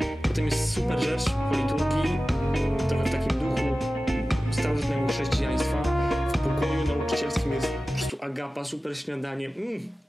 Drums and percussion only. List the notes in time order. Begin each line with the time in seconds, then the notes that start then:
0.02 closed hi-hat
0.24 kick, cross-stick, closed hi-hat
0.52 closed hi-hat
0.75 closed hi-hat
1.03 closed hi-hat
1.26 kick, cross-stick, closed hi-hat
1.53 closed hi-hat
1.78 closed hi-hat
2.06 closed hi-hat
2.29 kick, cross-stick, closed hi-hat
2.56 closed hi-hat
2.79 closed hi-hat
3.06 closed hi-hat
3.30 kick, cross-stick, closed hi-hat
3.57 closed hi-hat
3.81 closed hi-hat
4.07 closed hi-hat
4.31 kick, cross-stick, closed hi-hat
4.58 closed hi-hat
4.82 closed hi-hat
5.09 closed hi-hat
5.32 kick, cross-stick, closed hi-hat
5.60 closed hi-hat
5.84 closed hi-hat
6.11 closed hi-hat
6.34 kick, cross-stick, closed hi-hat
6.62 open hi-hat
6.86 closed hi-hat
7.13 closed hi-hat
7.36 kick, cross-stick, closed hi-hat
7.63 closed hi-hat
7.87 closed hi-hat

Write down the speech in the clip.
potem jest super rzecz po liturgii, mm, trochę w takim duchu mm, starożytnego chrześcijaństwa. W pokoju nauczycielskim jest po prostu agapa, super śniadanie, mm,